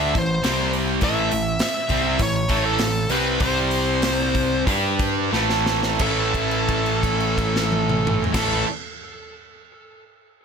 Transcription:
Already playing: picked electric bass D2, distorted electric guitar D3 A3 D4, lead electric guitar E5
0.15 picked electric bass A1, distorted electric guitar A2 E3, lead electric guitar C5, kick, open hi-hat
0.43 picked electric bass C2, distorted electric guitar C3 G3 C4, snare, open hi-hat
0.73 open hi-hat
1.01 picked electric bass A1, distorted electric guitar A2 E3 A3, lead electric guitar E5, kick, open hi-hat
1.31 picked electric bass A1, distorted electric guitar A2 E3, open hi-hat
1.59 lead electric guitar E5, snare, open hi-hat
1.89 picked electric bass C2, distorted electric guitar C3 G3 C4, kick, open hi-hat
2.19 picked electric bass A1, distorted electric guitar A2 E3, lead electric guitar C#5, kick, open hi-hat
2.49 picked electric bass A1, distorted electric guitar A2 E3 A3, kick, open hi-hat
2.65 lead electric guitar A4
2.79 picked electric bass A1, distorted electric guitar A2 E3, snare, open hi-hat
3.09 picked electric bass C2, distorted electric guitar C3 G3 C4, lead electric guitar B4, open hi-hat
3.40 picked electric bass C2, distorted electric guitar C3 G3 C4, lead electric guitar C5, kick, open hi-hat
3.71 open hi-hat
4.02 snare, open hi-hat
4.35 kick, open hi-hat
4.67 picked electric bass G2, distorted electric guitar G3 D4 G4, kick, open hi-hat
4.99 kick, open hi-hat
5.32 picked electric bass A1, distorted electric guitar A2 E3 A3, snare
5.50 snare
5.66 snare
5.83 snare
5.99 picked electric bass A1, distorted electric guitar A2 E3 A3 C#4, lead electric guitar A4, kick, crash
6.03 distorted electric guitar E4
6.34 kick, crash
6.51 crash
6.68 kick, crash
6.86 crash
7.03 kick, crash
7.20 crash
7.38 kick, crash
7.56 snare
7.72 high tom
7.89 mid tom
8.07 mid tom
8.24 floor tom
8.33 picked electric bass A1, distorted electric guitar A2 E3 A3 C#4, lead electric guitar A4, kick, snare, crash
8.37 distorted electric guitar E4

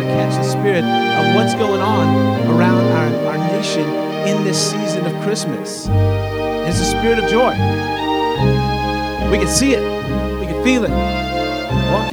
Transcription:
Already playing: cello section C3, violin section D#5
0.05 viola section G3 D#4, violin section G4 C5
0.79 cello section A#2, viola section G3 A#3, violin section G4 D5 G5
1.56 cello section G#2, viola section G#3 C4, violin section G4 C5
2.36 cello section A#2, viola section G#3 C4, violin section F4 A#4 D5
3.22 cello section D#3, viola section G3 A#3, violin section G4 A#4 D5
4.10 viola section G3 A#3, violin section A#4 D#5
4.55 violin section G#4
4.99 violin section G4
5.43 violin section G#4
5.86 double bass section G1, cello section G2, viola section A#3 D#4, violin section G4 A#4 D#5
6.31 viola section A#3 D#4, violin section G4 A#4
6.73 double bass section G1, cello section G2, viola section A#3 D#4, violin section G4 A#4 G5
7.16 viola section A#3 D#4, violin section G4 A#4
7.57 double bass section G1, cello section G2, viola section A#3 D#4, violin section G4 A#4 G#5
7.98 viola section A#3 D#4, violin section G4 A#4 A#5
8.39 double bass section C2, cello section C3, viola section G#3 D#4, violin section G#4 C5 G#5
8.79 viola section G#3 D#4, violin section G#4 C5
9.21 double bass section C2, cello section C3, viola section G#3 D#4, violin section G#4 C5 D#5
9.64 viola section G#3 D#4, violin section G#4 C5
10.05 double bass section C2, cello section C3, viola section G#3 D#4, violin section G#4 C5
10.46 viola section G#3 D#4, violin section G#4 C5
10.88 double bass section C2, cello section C3, viola section A3 D#4, violin section F4 C5 F5
11.29 viola section A3 D#4, violin section F4 C5
11.70 double bass section C2, cello section C3, viola section A3 D#4, violin section F4 C5 A5

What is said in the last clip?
of catch the spirit of what's going on around our, our nation in this season of Christmas. And it's a spirit of joy. We can see it, we can feel it, walk